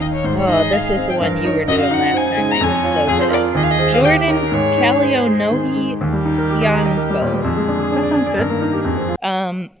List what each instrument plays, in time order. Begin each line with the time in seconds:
Already playing: grand piano D#2
0.00 grand piano D#4 D#5, violin D#5
0.14 violin C#5
0.24 grand piano G#2, cello G#4, violin C5
0.39 violin C#5
0.48 grand piano D#4, violin D#5
0.73 grand piano D#5, violin F5
0.96 grand piano C4
1.10 violin G5
1.20 grand piano G2, cello A#4, violin F5
1.44 grand piano D#4 D#5, violin C#5
1.67 grand piano F#2, cello F#4, violin D#5
1.80 violin F5
1.91 grand piano D#4, violin F#5
2.14 cello D#4, grand piano C5, violin G#5
2.37 grand piano G#3
2.51 violin A#5
2.61 grand piano F2, cello C#4, violin G#5
2.84 grand piano F4 C#5
3.07 grand piano F2, cello F4, violin G#4
3.21 violin C5
3.30 grand piano F4 A#4, violin D5
3.55 grand piano D#2, cello G#4, violin D#5
3.63 violin F5
3.71 violin D#5
3.78 grand piano G#4 C5
3.94 violin F5
4.02 grand piano D#2, cello G4, violin G5
4.27 grand piano D#4 C#5, violin A#4
4.51 grand piano G#2, cello G#4, violin C#5
4.77 grand piano D#4
5.02 grand piano C5, violin C5
5.27 grand piano G#3
5.51 grand piano D#3
5.76 grand piano G#3
6.01 grand piano D#2, cello D#3, violin G4
6.13 grand piano G3
6.25 grand piano D#4
6.38 grand piano A#4
6.50 grand piano G4
6.62 grand piano D#5
6.74 grand piano A#5
6.86 grand piano D#5
6.97 grand piano A#4
7.10 grand piano G3
7.21 grand piano A#2
7.33 grand piano G3
7.44 grand piano F2, cello D3, violin G#4
7.57 grand piano G#3
7.68 grand piano D4
7.80 grand piano G#4
7.92 grand piano D4
8.03 grand piano D5
8.15 grand piano G#5
8.26 grand piano D5
8.38 grand piano G2, cello D#3, violin A#4
8.50 grand piano A#3
8.62 grand piano D#4
8.73 grand piano G4
8.84 grand piano F2, cello F3, violin G#4
8.97 grand piano C4
9.08 grand piano F4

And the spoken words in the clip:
Oh, this was the one you were doing last time that you were so good at. Jordan Kalionohi Sianko. That sounds good. Um,